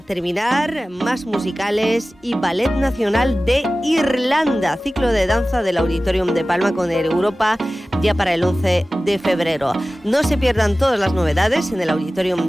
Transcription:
0.51 F#3 A#3 C#4 D#4
1.00 F#3 A#3 C#4 D#4
1.33 F#3 A#3 C#4 D#4
1.83 F#3 A#3 C#4 D#4
2.32 F#3 A#3 C#4 D#4
2.65 A#1 G#3 A#3 C#4 F4 D#5
3.15 C2 G#3 A#3 C#4 F4 C#5
3.64 G#3 A#3 C#4 F4 F5
3.97 G#3 A#3 C#4 F4 D#5
4.46 G#3 A#3 C#4 F4 C#5
4.96 G#1 G#3 A#3 C#4 F4
5.29 A#1 C#5
5.78 A#1 G#3 A#3 C#4 F4 A#4
6.28 G#3 A#3 C#4 F4 A#4
6.61 G#3 A#3 C#4 F4
6.94 C5
7.10 G#3 A#3 C#4 F4
7.60 G#3 A#3 C#4 F4
7.92 D#2 F#3 A#3 C#4 D#4
8.42 F2 A#3 C#4 D#4 F#4
8.92 F#3 A#3 C#4 D#4
9.25 F#3 A#3 C#4 D#4
9.74 F#3 A#3 C#4 D#4
10.23 C#2 F#3 A#3 C#4 D#4
10.57 D#2
11.06 D#2 F#3 A#3 C#4 D#4
11.55 F#3 A#3 C#4 D#4
11.88 F#3 A#3 C#4 D#4
12.38 F#3 A#3 C#4 D#4

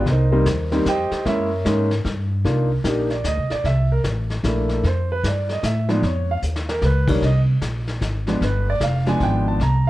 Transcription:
0.05 C2 D5, brush sweep, kick, snare
0.10 D#4 A#4 C5 D#5
0.32 G3 A#3 C4 D#4
0.46 D#2, kick, snare, hi-hat pedal
0.72 G3 A#3 C4 D#4, snare
0.85 F2 G4 C5 D#5 G5, kick, snare, hi-hat pedal
1.11 muted upright bass stroke, snare
1.25 F#2 G#3 A#3 C#4 E4 A#4 C#5 E5, brush sweep, kick, snare
1.65 G#2 G#3 A#3 C#4 D#4, kick, snare, hi-hat pedal
1.91 snare
2.05 G2, kick, snare
2.44 C2 A#3 D4 D#4 F4, brush sweep, kick, snare
2.84 A#1 A#3 D4 D#4 G4, kick, snare, hi-hat pedal
3.10 D5, snare
3.24 D2 D#5, kick, snare, hi-hat pedal
3.37 C2
3.50 A#1 D5, snare
3.64 C2 E5, brush sweep, kick, snare
3.92 A#4
4.04 A1, kick, snare, hi-hat pedal
4.30 snare
4.43 A#1 A3 A#3 D4 E4, kick, snare, hi-hat pedal
4.69 snare
4.83 F2 C5, brush sweep, kick, snare
5.12 B4
5.23 G2, kick, snare, hi-hat pedal
5.28 D5
5.49 D#5, snare
5.63 A2 E5, kick, snare, hi-hat pedal
5.89 F3 G#3 B3 D#4 D5, snare
6.02 F2 C#5, brush sweep, kick, snare
6.31 F5
6.42 D#2, hi-hat pedal
6.56 snare
6.69 A#4, snare
6.82 C#2 B4, snare
7.08 D#3 G3 A#3 D4 C#5, kick, crash
7.21 C2 D#5, brush sweep, kick, snare
7.61 A#1, kick, snare, hi-hat pedal
7.87 snare
8.01 G#1, kick, snare, hi-hat pedal
8.27 F3 G#3 B3 D4, snare
8.41 G1 B4, brush sweep, kick, snare
8.70 D5
8.80 F1 F5, kick, snare, hi-hat pedal
9.06 F3 G#3 B3 D4 G#5, snare
9.20 G#1 G5, kick, snare
9.48 A5
9.60 C2 A#5, brush sweep, kick, snare

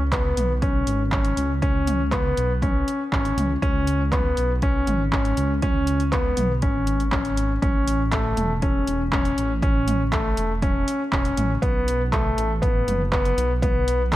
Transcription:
Already playing: C#2
0.12 B3, kick, clap, closed hi-hat
0.37 B1, closed hi-hat, mid tom
0.62 C#4, kick, closed hi-hat
0.87 G#1, closed hi-hat
1.12 C#4, kick, clap, mid tom
1.25 closed hi-hat
1.37 C#2, closed hi-hat
1.62 C#4, kick, closed hi-hat
1.87 closed hi-hat, mid tom
2.12 B3, kick, clap, closed hi-hat
2.37 B1, closed hi-hat
2.62 C#4, kick, closed hi-hat, mid tom
2.88 closed hi-hat
3.12 G#1 C#4, kick, clap
3.25 closed hi-hat
3.37 C#2, closed hi-hat, mid tom
3.62 C#2 C#4, kick, closed hi-hat
3.87 closed hi-hat
4.12 B3, kick, clap, closed hi-hat, mid tom
4.37 B1, closed hi-hat
4.62 C#4, kick, closed hi-hat
4.87 G#1, closed hi-hat, mid tom
5.13 C#4, kick, clap
5.25 closed hi-hat
5.37 C#2, closed hi-hat
5.62 C#4, kick, closed hi-hat, mid tom
5.87 closed hi-hat
6.00 closed hi-hat
6.12 B3, kick, clap, closed hi-hat
6.37 B1, closed hi-hat, mid tom
6.62 G#1 C#4, kick, closed hi-hat
6.87 closed hi-hat
7.00 closed hi-hat
7.12 C#4, kick, clap, mid tom
7.25 closed hi-hat
7.37 closed hi-hat
7.62 A1 C#4, kick, closed hi-hat, mid tom
7.88 closed hi-hat
8.12 A3, kick, clap, closed hi-hat
8.37 E1, closed hi-hat, mid tom
8.62 C#4, kick, closed hi-hat
8.87 E1, closed hi-hat
9.12 C#4, kick, clap, mid tom
9.25 closed hi-hat
9.38 A1, closed hi-hat
9.62 C#4, kick, closed hi-hat
9.88 closed hi-hat, mid tom
10.12 A3, kick, clap, closed hi-hat
10.37 E1, closed hi-hat
10.62 C#4, kick, closed hi-hat, mid tom
10.88 closed hi-hat
11.12 E1 C#4, kick, clap
11.25 closed hi-hat
11.37 A1, closed hi-hat, mid tom
11.62 B1 B3, kick, closed hi-hat
11.88 closed hi-hat
12.12 A3, kick, clap, closed hi-hat, mid tom
12.37 A1, closed hi-hat
12.62 B3, kick, closed hi-hat
12.87 F#1, closed hi-hat, mid tom
13.12 B3, kick, clap
13.25 closed hi-hat
13.37 B1, closed hi-hat
13.62 B3, kick, closed hi-hat, mid tom
13.88 closed hi-hat

